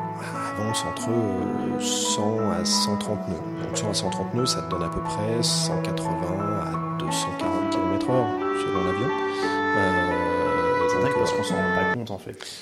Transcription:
Already playing: A2 E3 A4 A5
0.33 C#4 E6
0.69 A5
1.02 B3 E5
1.37 G#2
1.70 B4
2.03 A3 B5
2.37 G#3 E6
2.72 B5
3.04 F#3 E5
3.38 A2 E3
3.73 C#5
4.05 F#3 A5
4.38 E3 E6
4.72 C#6
5.05 A5
5.39 E3
5.72 C#5
6.05 A5
6.40 E6
6.74 C#6
7.07 C#4 A5
7.41 G2 E4
7.75 C#5
8.08 F#4 A5
8.42 G4 E6
8.75 C#6
9.09 A5
9.43 G2 A4
9.77 C#5
10.11 B4 A5
10.46 E6
10.81 C#6
11.15 A5
11.50 F#2 A4
11.83 D5

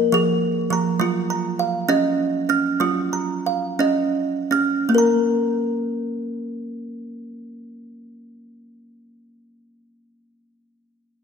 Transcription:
Already playing: A#4 D#5
0.12 F3 G#4
0.70 F3 A#5
1.00 F#3 F4
1.30 A#5
1.59 F5
1.89 C#4 D#5
2.49 C#4 F6
2.80 F#3 F4
3.13 A#5
3.46 F5
3.79 C#4 D#5
4.51 C#4 F6
4.89 A#3
4.94 A#4 A#5

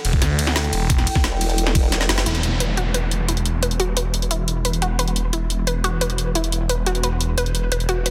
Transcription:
Already playing: E4 A4 G5
0.05 E1, closed hi-hat, ride
0.13 kick
0.22 D2, snare, closed hi-hat
0.39 closed hi-hat, ride
0.47 snare
0.56 snare, closed hi-hat
0.64 closed hi-hat
0.73 E1, closed hi-hat, ride
0.90 kick, closed hi-hat
0.98 snare, closed hi-hat
1.07 closed hi-hat, ride
1.15 kick, snare
1.24 E1, snare, closed hi-hat
1.41 open hi-hat, ride
1.50 closed hi-hat
1.58 closed hi-hat
1.67 snare
1.75 kick, closed hi-hat, ride
1.92 snare, closed hi-hat
2.01 snare, closed hi-hat
2.09 F#1, snare, closed hi-hat, ride
2.18 snare, closed hi-hat
2.26 E1 E4 B4 F#5, closed hi-hat, downlifter
2.35 closed hi-hat
2.43 closed hi-hat
2.60 B4, closed hi-hat
2.77 F#4, closed hi-hat
2.94 B4, closed hi-hat
3.11 closed hi-hat
3.28 E4, closed hi-hat
3.37 closed hi-hat
3.46 closed hi-hat
3.63 B4, closed hi-hat
3.71 closed hi-hat
3.80 F#4, closed hi-hat
3.97 B4, closed hi-hat
4.14 closed hi-hat
4.22 closed hi-hat
4.31 E4, closed hi-hat
4.48 closed hi-hat
4.65 B4, closed hi-hat
4.73 closed hi-hat
4.82 F#4, closed hi-hat
4.99 B4, closed hi-hat
5.08 closed hi-hat
5.16 closed hi-hat
5.33 E4, closed hi-hat
5.50 closed hi-hat
5.67 B4, closed hi-hat
5.84 F#4, closed hi-hat
6.01 B4, closed hi-hat
6.10 closed hi-hat
6.18 closed hi-hat
6.35 E4, closed hi-hat
6.44 closed hi-hat
6.52 closed hi-hat
6.69 B4, closed hi-hat
6.86 F#4, closed hi-hat
6.95 closed hi-hat
7.03 B4, closed hi-hat
7.21 closed hi-hat
7.38 B4, closed hi-hat
7.46 closed hi-hat
7.55 closed hi-hat
7.72 E1 B4 G5, closed hi-hat
7.80 closed hi-hat
7.89 F#4, closed hi-hat
8.06 B4, closed hi-hat

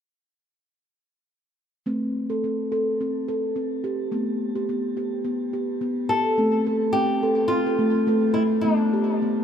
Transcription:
1.86 A3 C4
2.30 A4
2.44 C4
2.72 A4
3.01 C4
3.28 A4
3.56 C4
3.84 G4
4.12 A3 B3
4.55 G4
4.69 B3
4.97 G4
5.25 B3
5.53 G4
5.81 B3
6.09 G4 A4
6.38 A3 C4
6.67 A4
6.93 C4 G4
7.23 A4
7.48 C4 F4
7.67 A4
7.79 A3
7.95 C4
8.07 A3 A4
8.34 A3 E4
8.61 A3 B3 D4
8.93 G4
9.22 B3

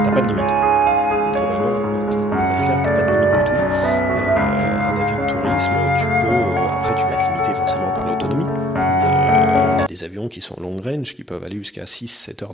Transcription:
Already playing: C#2 G#2 G#3 F5
0.12 F4
0.38 C#5 G#5
0.62 G#4
0.87 F5
1.11 G#4
1.35 C#5
1.60 G#3
1.84 G#2
2.08 G#3
2.32 F#2 F#5
2.58 C#3
2.84 A3 D5
3.08 F#4
3.33 B1
3.59 F#2
3.83 B3 E5
4.09 F#4
4.36 C#2 F5
4.63 G#2
4.90 G#3
5.18 C#4
5.44 F#2 F5
5.73 C#3
6.01 A3
6.28 C#4
6.56 C#5 F#5
6.84 A4
7.12 C#5
7.39 A4
7.67 C#5
7.95 A3
8.21 C#3
8.48 A3
8.75 F#2 F#5
9.02 C#3
9.28 A3
9.55 C#4
9.79 C#5

